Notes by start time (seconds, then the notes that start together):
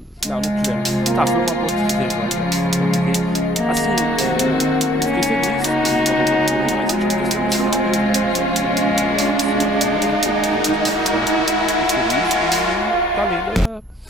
0.23 C3 F3 G#3 F4, closed hi-hat, riser
0.32 C5
0.37 G#5
0.44 closed hi-hat
0.53 F5
0.64 closed hi-hat
0.85 open hi-hat
1.06 A#3, closed hi-hat
1.27 closed hi-hat
1.48 closed hi-hat
1.68 G#3, closed hi-hat
1.89 C#3 G#3 C#4, closed hi-hat
1.96 G#4
2.10 closed hi-hat
2.31 F3, closed hi-hat
2.42 D#5
2.52 open hi-hat
2.73 closed hi-hat
2.94 closed hi-hat
3.14 closed hi-hat
3.35 closed hi-hat
3.56 D#3 F#3 A#3 D#4 F#4, closed hi-hat
3.77 A#4, closed hi-hat
3.98 closed hi-hat
4.18 open hi-hat
4.28 F#5
4.39 C4, closed hi-hat
4.60 closed hi-hat
4.81 closed hi-hat
5.02 C#4, closed hi-hat
5.23 C#3 G#3 F#4, closed hi-hat
5.41 C#5 G#5 A#5, closed hi-hat
5.64 D#4, closed hi-hat
5.85 open hi-hat
6.06 closed hi-hat
6.27 closed hi-hat
6.48 closed hi-hat
6.68 closed hi-hat
6.89 C3 F3 G#3 F4, closed hi-hat
7.10 closed hi-hat
7.15 C5
7.31 F5, closed hi-hat
7.52 open hi-hat
7.73 G#3, closed hi-hat
7.94 closed hi-hat
8.14 closed hi-hat
8.35 closed hi-hat
8.56 C#3 G#3 C#4 G#4, closed hi-hat
8.77 D#5, closed hi-hat
8.98 closed hi-hat
9.19 open hi-hat
9.39 G#3, closed hi-hat
9.60 closed hi-hat
9.81 closed hi-hat
10.02 closed hi-hat
10.23 D#3 F#3 G#3 A#3 D#4 F#4, closed hi-hat
10.30 A#4
10.44 closed hi-hat
10.64 G#3, closed hi-hat
10.85 open hi-hat
10.96 F#5
11.06 G#3, closed hi-hat
11.27 closed hi-hat
11.48 G#3, closed hi-hat
11.68 closed hi-hat
11.89 C#3 G#3 A#3 F#4, closed hi-hat
12.10 G#3, closed hi-hat
12.31 G#3, closed hi-hat
12.52 G#3, open hi-hat
12.73 swell
13.56 F1 C3 F3 G#3 F4, finger snap, kick, closed hi-hat, crash, impact